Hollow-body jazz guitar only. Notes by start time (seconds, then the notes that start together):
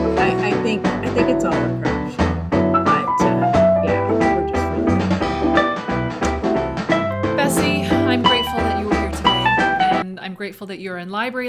0.17 D3 F#3 B3 F#4 A4
0.51 D3 F#3 B3 F#4 A4
0.84 D3 F#3 B3 F#4 A4
1.18 D3 F#3 B3 F#4 A4
1.52 D3 F#3 B3 F#4 A4
1.85 D3 F#3 B3 F#4 A4
2.19 D3 F#3 B3 F#4 A4
2.52 D3 F#3 B3 F#4 A4
2.85 D3 F#3 B3 F#4 A4
3.20 D3 F#3 B3 F#4 A4
3.53 D3 F#3 B3 F#4 A4
3.87 G3 B3 E4 G4
4.20 G3 B3 E4 G4
4.53 G3 B3 E4 G4
4.87 G3 B3 E4 G4
5.20 G3 B3 E4 G4
5.54 G3 B3 E4 G4
5.88 G3 B3 E4 G4
6.21 G3 B3 E4 G4
6.55 C3 E3 A3 E4 A4
6.89 C3 E3 A3 E4 A4
7.23 C3 E3 A3 E4 A4
7.56 C3 E3 A3 E4 A4
7.90 G3 B3 E4 G4
8.24 G3 B3 E4 G4
8.57 G3 B3 E4 G4
8.91 G3 B3 E4 G4
9.24 G3 B3 E4 G4
9.57 G3 B3 E4 G4
9.91 G3 B3 E4 G4